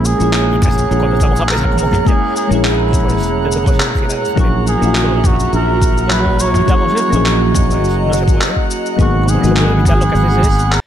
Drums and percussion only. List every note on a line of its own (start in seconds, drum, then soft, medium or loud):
0.05 shaker medium
0.20 shaker soft
0.33 clap loud
0.33 shaker soft
0.62 kick medium
0.62 mid tom medium
0.62 shaker medium
0.78 shaker soft
0.92 shaker soft
1.20 kick loud
1.20 shaker medium
1.36 shaker soft
1.49 clap loud
1.49 shaker soft
1.64 kick medium
1.78 shaker medium
1.93 mid tom medium
1.93 shaker soft
2.06 kick loud
2.06 shaker soft
2.36 shaker medium
2.52 shaker soft
2.65 clap loud
2.65 shaker soft
2.93 kick loud
2.93 shaker medium
3.09 shaker soft
3.23 shaker soft
3.52 shaker medium
3.66 kick loud
3.66 shaker soft
3.80 clap loud
3.80 shaker soft
3.95 kick medium
4.10 shaker medium
4.25 shaker soft
4.37 kick loud
4.37 shaker soft
4.67 shaker medium
4.83 shaker soft
4.95 clap medium
4.95 shaker soft
5.24 kick loud
5.24 mid tom medium
5.24 shaker medium
5.40 shaker soft
5.53 shaker soft
5.82 kick loud
5.82 shaker medium
5.97 shaker soft
6.10 clap loud
6.10 shaker soft
6.26 kick medium
6.40 shaker medium
6.54 mid tom medium
6.54 shaker soft
6.68 kick loud
6.68 shaker soft
6.97 shaker medium
7.13 shaker soft
7.26 clap medium
7.26 shaker soft
7.54 kick loud
7.54 mid tom medium
7.54 shaker medium
7.71 shaker soft
7.84 shaker soft
8.13 shaker medium
8.28 kick loud
8.28 shaker soft
8.41 clap medium
8.41 shaker soft
8.57 kick medium
8.71 shaker medium
8.86 shaker soft
8.99 kick loud
8.99 shaker soft
9.28 shaker medium
9.44 shaker soft
9.56 clap medium
9.56 shaker soft
9.85 kick loud
9.85 mid tom medium
9.85 shaker medium
10.01 shaker soft
10.15 shaker soft
10.43 kick medium
10.43 shaker medium
10.59 shaker soft
10.72 clap medium
10.72 shaker soft